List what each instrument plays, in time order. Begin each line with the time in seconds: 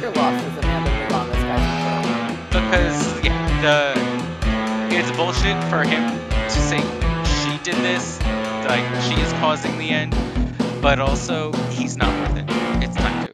0.15 overdriven electric guitar B2, snare, ride
0.39 overdriven electric guitar E2, ride
0.62 overdriven electric guitar E3, kick, ride
0.86 overdriven electric guitar A2, kick, ride
1.08 overdriven electric guitar E2, snare, ride
1.33 overdriven electric guitar B2, kick, ride
1.57 overdriven electric guitar E2, kick, crash
1.81 ride
2.03 overdriven electric guitar A#2, snare, ride
2.27 overdriven electric guitar E2, ride
2.52 overdriven electric guitar A2, kick, ride
2.76 overdriven electric guitar D3, kick, ride
3.00 overdriven electric guitar E2, snare, ride
3.23 overdriven electric guitar E3, kick, ride
3.47 overdriven electric guitar D3, kick, ride
3.72 ride
3.95 overdriven electric guitar B2, snare, ride
4.19 overdriven electric guitar E2, ride
4.42 overdriven electric guitar A2, kick, ride
4.67 ride
4.90 overdriven electric guitar B2, snare, ride
5.14 ride
5.37 overdriven electric guitar E2, kick, ride
5.61 ride
5.84 overdriven electric guitar A#2, snare, ride
6.08 overdriven electric guitar E2, ride
6.31 overdriven electric guitar A2, kick, ride
6.54 overdriven electric guitar D3, kick, ride
6.78 overdriven electric guitar E2, snare, ride
7.01 overdriven electric guitar E3, kick, ride
7.25 overdriven electric guitar D3, kick, ride
7.49 ride
7.72 overdriven electric guitar B2, snare, ride
7.96 overdriven electric guitar E2, ride
8.20 kick, ride
8.25 overdriven electric guitar A2
8.44 ride
8.69 overdriven electric guitar B2, snare, ride
8.93 snare
9.05 snare
9.16 overdriven electric guitar E2 B2, kick, snare, crash
9.20 overdriven electric guitar E3
9.42 overdriven electric guitar E2 B2
9.64 overdriven electric guitar E2 B2, snare, open hi-hat
9.90 overdriven electric guitar E2 B2
10.12 kick, snare, open hi-hat
10.16 overdriven electric guitar E2 B2
10.36 overdriven electric guitar E2 B2, kick
10.59 overdriven electric guitar E2 B2, snare, open hi-hat
10.83 overdriven electric guitar E2 B2, kick
11.06 overdriven electric guitar E2 B2, kick, snare, open hi-hat
11.30 overdriven electric guitar E2 B2
11.53 overdriven electric guitar E2 B2, snare, open hi-hat
11.78 overdriven electric guitar E2 B2
12.02 overdriven electric guitar G2 D3 G3, kick, snare, open hi-hat
12.24 overdriven electric guitar G2 D3, kick
12.48 overdriven electric guitar A#2 F3 A#3, snare, open hi-hat
12.73 overdriven electric guitar A#2 F3, kick
12.96 overdriven electric guitar E2 B2 E3, kick, snare, open hi-hat
13.23 overdriven electric guitar E2 B2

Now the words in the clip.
your losses, Amanda. Move on. This guy's a jerk. Mm, because yeah, the it's bullshit for him to say she did this, like she is causing the end, but also he's not worth it. It's time to